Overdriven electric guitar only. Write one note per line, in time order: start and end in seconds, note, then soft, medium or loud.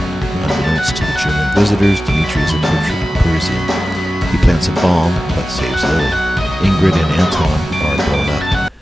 0.00 0.19 B2 medium
0.00 0.19 F#3 medium
0.21 0.45 B2 medium
0.21 0.46 F#3 loud
0.48 0.72 B2 medium
0.48 0.73 G#3 medium
0.74 0.99 B2 medium
0.74 0.99 F#3 medium
1.01 1.25 B2 medium
1.01 1.26 F#3 medium
1.28 1.52 B2 medium
1.28 1.53 F#3 medium
1.55 1.79 B2 medium
1.55 1.80 G#3 medium
1.82 2.06 B2 medium
1.82 2.06 F#3 medium
2.09 2.33 B2 medium
2.09 2.33 F#3 medium
2.36 2.60 B2 medium
2.36 2.60 F#3 medium
2.61 2.86 B2 medium
2.61 2.86 G#3 medium
2.89 3.13 B2 medium
2.89 3.13 F#3 medium
3.15 3.40 B2 medium
3.15 3.40 F#3 medium
3.42 3.67 B2 medium
3.42 3.67 F#3 medium
3.70 3.94 B2 medium
3.70 3.94 G#3 medium
3.96 4.21 B2 medium
3.96 4.21 F#3 medium
4.23 4.47 B2 medium
4.23 4.47 F#3 medium
4.49 4.74 B2 medium
4.49 4.74 F#3 medium
4.76 5.01 B2 medium
4.76 5.01 G#3 medium
5.02 5.27 B2 medium
5.02 5.28 F#3 medium
5.30 5.54 B2 medium
5.30 5.54 F#3 loud
5.57 5.81 B2 medium
5.57 5.81 F#3 medium
5.83 6.08 B2 medium
5.83 6.08 G#3 medium
6.10 6.35 B2 medium
6.10 6.35 F#3 medium
6.38 6.62 B2 medium
6.38 6.62 F#3 medium
6.65 6.89 B2 medium
6.65 6.89 F#3 medium
6.93 7.16 B2 medium
6.93 7.16 G#3 medium
7.19 7.43 B2 medium
7.19 7.43 F#3 medium
7.46 7.69 B2 medium
7.46 7.69 F#3 loud
7.72 7.96 B2 medium
7.72 7.96 F#3 medium
7.98 8.22 B2 medium
7.98 8.23 G#3 medium
8.25 8.49 B2 medium
8.25 8.50 F#3 medium
8.52 8.68 B2 medium
8.52 8.68 F#3 medium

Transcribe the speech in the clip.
Unbeknownst to the German visitors, Dmitri is a Parisian. He plants a bomb, but saves Lily. Ingrid and Anton are blown up.